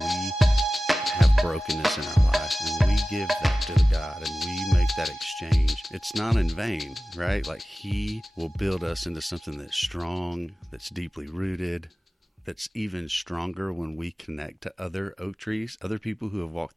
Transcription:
Already playing: synth texture G#5
0.10 shaker
0.41 kick, low woodblock, shaker
0.58 shaker
0.74 shaker
0.90 clap, low woodblock
1.06 shaker
1.21 kick, shaker
1.38 low woodblock, shaker
1.70 shaker
1.85 clap, low woodblock, shaker
2.02 shaker
2.17 kick
2.34 low woodblock, shaker
2.50 shaker
2.66 shaker
2.81 kick, low woodblock
2.97 shaker
3.30 low woodblock, shaker
3.45 kick, clap
3.61 shaker
3.76 kick, shaker
3.93 shaker
4.25 shaker
4.41 shaker
4.57 shaker
4.72 kick
4.89 shaker
5.05 shaker
5.21 shaker
5.52 kick, shaker
5.68 shaker
5.84 shaker
6.16 shaker
6.32 kick, shaker
6.48 shaker
6.80 shaker
6.96 shaker
7.12 shaker
7.27 kick
7.44 shaker
7.60 shaker
7.76 shaker
7.91 kick
8.07 shaker
8.24 shaker
8.40 shaker
8.55 kick
8.71 shaker
8.87 kick, shaker
9.04 shaker
9.36 shaker
9.52 shaker
9.68 shaker
9.83 kick
10.00 shaker
10.15 shaker
10.32 shaker
10.62 kick, shaker
10.79 shaker
10.95 shaker
11.27 shaker
11.42 kick, shaker
11.53 shaker
11.59 shaker
11.64 shaker
11.90 shaker
12.06 shaker
12.22 shaker
12.38 kick
12.70 shaker
12.86 shaker
13.01 kick
13.18 shaker
13.34 shaker
13.50 shaker
13.65 kick
13.82 shaker

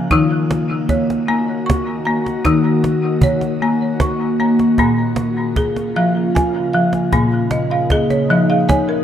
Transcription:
Already playing: ambient pad A#3, marimba F5 G#5
0.11 ambient pad D#3 F#4, marimba D#3 D#4 D#6, cajon bass, cajon slap
0.31 cajon slap
0.51 cajon slap
0.71 cajon slap
0.89 marimba C#5, cajon bass, cajon slap
1.10 cajon slap
1.28 marimba A#3 A#5
1.66 marimba C#6, cajon bass, cajon slap
2.05 marimba A#3 A#5
2.26 cajon slap
2.45 marimba D#3 D#4 D#6, cajon bass, cajon slap
2.84 cajon slap
3.03 cajon slap
3.21 marimba C#5, cajon bass
3.41 cajon slap
3.62 marimba A#3 A#5, cajon slap
3.82 cajon slap
4.00 marimba C#6, cajon bass, cajon slap
4.40 marimba A#3 A#5, cajon slap
4.59 cajon slap
4.78 marimba A#2 A#3 A#5, ambient pad C#3 F4, cajon bass, cajon slap
4.97 cajon slap
5.16 cajon slap
5.36 cajon slap
5.56 marimba G#4, cajon bass, cajon slap
5.76 cajon slap
5.96 marimba F3 F5
6.35 marimba G#5, cajon bass, cajon slap
6.73 marimba F3 F5
6.93 cajon slap
7.11 marimba A#2 A#3, ambient pad D#4, cajon bass, cajon slap
7.31 cajon slap
7.51 marimba D#5, cajon slap
7.70 marimba F5, cajon slap
7.90 marimba G#4 D#5, cajon bass, cajon slap
8.10 marimba C#5, cajon slap
8.30 marimba F3 D#5
8.50 marimba F5
8.69 marimba C#5 G#5, cajon bass, cajon slap
8.89 marimba A#4

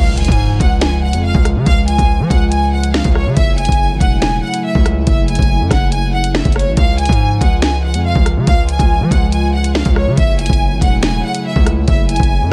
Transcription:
Already playing: 808-style bass C#2, analog synth pad C#3 F3 G#3 F4, violin section F5, impact
0.18 violin section G#5, closed hi-hat
0.25 808-style bass G#2, kick, closed hi-hat
0.32 closed hi-hat
0.60 808-style bass C#2, violin section F#5, kick, closed hi-hat
0.81 violin section G#5, finger snap, snare, closed hi-hat
1.03 violin section F#5
1.13 808-style bass F2, closed hi-hat
1.24 violin section F5
1.35 808-style bass C#2, kick
1.45 cross-stick, closed hi-hat
1.56 808-style bass C#3
1.66 808-style bass C#2, violin section F5, kick, closed hi-hat
1.88 violin section G#5, closed hi-hat
1.98 808-style bass C#2, kick, closed hi-hat
2.20 808-style bass F3
2.30 808-style bass C#2, violin section F#5, kick, closed hi-hat
2.51 violin section G#5, closed hi-hat
2.73 violin section F#5
2.83 closed hi-hat
2.94 violin section F5, finger snap, snare
3.04 808-style bass C#2, kick, closed hi-hat
3.15 violin section C#5, cross-stick
3.26 808-style bass C#3
3.37 808-style bass F#1, analog synth pad F#3 A3 E4, violin section E5, kick, closed hi-hat
3.58 violin section G#5, closed hi-hat
3.65 808-style bass F#1, kick, closed hi-hat
3.72 closed hi-hat
3.90 808-style bass G#1
4.00 808-style bass E1, violin section F#5, kick, closed hi-hat
4.21 violin section G#5, finger snap, snare, closed hi-hat
4.43 violin section F#5
4.54 closed hi-hat
4.64 violin section E5
4.75 808-style bass C#2, kick
4.86 cross-stick, closed hi-hat
5.07 808-style bass F#1, violin section E5, kick, closed hi-hat
5.28 violin section G#5, closed hi-hat
5.35 808-style bass F#1, kick, closed hi-hat
5.42 closed hi-hat
5.60 808-style bass F#2
5.71 808-style bass F#1, violin section F#5, kick, cross-stick, snare, closed hi-hat
5.92 violin section G#5, closed hi-hat
6.13 violin section F#5
6.24 closed hi-hat
6.35 violin section E5, finger snap, snare
6.45 808-style bass F#1, kick, closed hi-hat
6.52 violin section C#5, cross-stick, closed hi-hat
6.59 closed hi-hat
6.66 808-style bass A1
6.77 808-style bass C#2, analog synth pad F3 G#3 F4, violin section F5, kick, closed hi-hat
6.98 violin section G#5, closed hi-hat
7.05 808-style bass G#2, kick, closed hi-hat
7.12 closed hi-hat
7.41 808-style bass C#2, violin section F#5, kick, closed hi-hat
7.62 violin section G#5, finger snap, snare, closed hi-hat
7.83 violin section F#5
7.94 808-style bass F2, closed hi-hat
8.05 violin section F5
8.15 808-style bass C#2, kick
8.26 cross-stick, closed hi-hat
8.37 808-style bass C#3
8.47 808-style bass C#2, violin section F5, kick, closed hi-hat
8.69 violin section G#5, closed hi-hat
8.79 808-style bass C#2, kick, closed hi-hat
9.00 808-style bass F3
9.11 808-style bass C#2, violin section F#5, kick, closed hi-hat
9.32 violin section G#5, closed hi-hat
9.54 violin section F#5
9.64 closed hi-hat
9.75 violin section F5, finger snap, snare
9.85 808-style bass C#2, kick, closed hi-hat
9.96 violin section C#5, cross-stick
10.07 808-style bass C#3
10.17 808-style bass F#1, analog synth pad C#3 F#3 A3 E4, violin section E5, kick, closed hi-hat
10.39 violin section G#5, closed hi-hat
10.46 808-style bass F#1, kick, closed hi-hat
10.53 closed hi-hat
10.71 808-style bass G#1
10.81 808-style bass E1, violin section F#5, kick, closed hi-hat
11.02 violin section G#5, finger snap, snare, closed hi-hat
11.24 violin section F#5
11.35 closed hi-hat
11.45 violin section E5
11.56 808-style bass C#2, kick
11.66 cross-stick, closed hi-hat
11.88 808-style bass F#1, violin section E5, kick, closed hi-hat
12.09 violin section G#5, closed hi-hat
12.16 808-style bass F#1, kick, closed hi-hat
12.23 closed hi-hat
12.41 808-style bass F#2

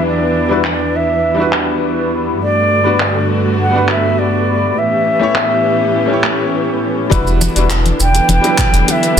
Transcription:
Already playing: string section E2 E3 B3 D4, grand piano F#3 G3 D4 E4 B4
0.07 flute D5
0.49 grand piano G3 D4 E4 F#4 B4
0.64 flute D5, clap
0.96 flute E5
1.34 grand piano G3 D4 E4
1.40 grand piano F#4 B4
1.53 clap
2.40 string section G2 D3 A3 B3 F#4, flute D5
2.83 grand piano G3 B3 D4 F#4 B4
3.00 clap
3.60 flute F#5
3.70 grand piano G3 B3 D4
3.75 grand piano F#4 B4
3.88 flute E5, clap
4.18 flute D5
4.75 string section A2 E3 B3 C#4 G4, flute E5
5.19 grand piano A3 C#4 E4 G4 C#5
5.35 clap
6.06 grand piano A3 C#4 E4
6.12 grand piano G4 C#5
6.24 clap
7.10 sub bass E1, string section D3 E3 B3 D4 E4, grand piano G3 D4 E4 F#4 B4, kick, closed hi-hat, shaker
7.27 shaker
7.41 high bongo, high conga, shaker
7.55 sub bass E1, grand piano G3 D4 E4 F#4 B4, closed hi-hat, shaker
7.70 clap, closed hi-hat, high bongo, shaker
7.86 closed hi-hat, high conga, shaker
8.00 sub bass E1, flute G5, shaker
8.15 closed hi-hat, high bongo, shaker
8.28 sub bass E1, flute G5, closed hi-hat, high conga, shaker
8.41 grand piano G3 D4 E4, closed hi-hat, high bongo, shaker
8.46 grand piano F#3 B4
8.58 kick, clap, low conga, shaker
8.73 sub bass E1, closed hi-hat, shaker
8.88 flute E5, closed hi-hat, high bongo, high conga, shaker
9.03 closed hi-hat, shaker

